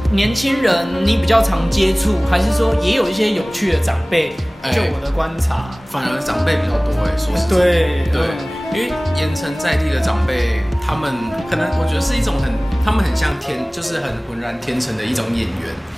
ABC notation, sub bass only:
X:1
M:4/4
L:1/16
Q:"Swing 16ths" 1/4=90
K:Dphr
V:1 name="Sub bass" clef=bass
C,, z4 z E,,2 G,,,4 C,,4 | C,, z4 z E,,2 z4 F,, z G,,, z | D,, z4 z F,,2 A,,,4 D,,4 | D,, z4 z F,,2 z2 D,,4 C,, A,,, |
C,, z4 z E,,2 G,,,4 C,,4 |]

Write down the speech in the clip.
年轻人你比较常接触，还是说也有一些有趣的长辈？哎就我的观察，反而长辈比较多哎，说实在。对对嗯，因为盐城在地的长辈，他们可能我觉得是一种很，他们很像天，就是很浑然天成的一种演员。